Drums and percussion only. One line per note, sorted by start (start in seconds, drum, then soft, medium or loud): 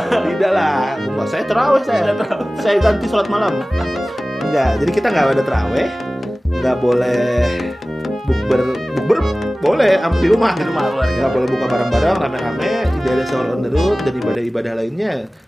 2.81 davul low loud
2.93 davul high soft
3.03 davul high medium
3.16 davul high soft
3.25 davul high medium
3.48 davul high medium
3.71 davul low medium
3.86 davul high soft
3.96 davul high medium
4.08 davul high soft
4.18 davul high medium
4.41 davul high medium
4.65 davul low loud
4.78 davul high soft
4.88 davul high medium
5.00 davul high soft
5.10 davul high medium
5.32 davul high medium
5.54 davul low loud
5.67 davul high soft
5.77 davul high medium
5.90 davul high soft
6.00 davul high medium
6.13 davul high soft
6.23 davul high medium
6.35 davul high soft
6.45 davul low medium
6.59 davul high soft
6.81 davul high soft
6.92 davul high medium
7.14 davul high medium
7.37 davul low loud
7.49 davul high soft
7.60 davul high medium
7.72 davul high soft
7.82 davul high medium
8.05 davul high medium
8.28 davul low loud
8.41 davul high soft
8.51 davul high medium
8.64 davul high soft
8.75 davul high medium
8.97 davul high medium
9.20 davul low medium
9.33 davul high soft
9.42 davul high medium
9.55 davul high soft
9.66 davul high medium
9.79 davul high soft
9.88 davul high medium
10.01 davul high soft
10.11 davul low loud
10.25 davul high soft
10.33 davul high medium
10.47 davul high soft
10.57 davul high medium
10.79 davul high medium
11.02 davul low medium
11.15 davul high soft
11.38 davul high soft
11.48 davul high medium
11.70 davul high medium
11.93 davul low medium
12.06 davul high soft
12.15 davul high medium
12.29 davul high soft
12.39 davul high medium
12.62 davul high medium
12.84 davul low loud
13.08 davul high medium
13.20 davul high soft
13.29 davul high medium
13.42 davul high soft
13.65 davul high soft
13.75 davul low loud
13.99 davul high medium
14.22 davul high medium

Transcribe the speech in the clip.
Tidak lah, bu nggak. Saya terawih saya. Saya terawih. Saya ganti sholat malam. Enggak. Jadi kita nggak ada terawih, nggak boleh bukber, bukber boleh di rumah. Di rumah keluarga. Nggak boleh buka bareng-bareng, rame-rame. Tidak ada sahur on the road dan ibadah-ibadah lainnya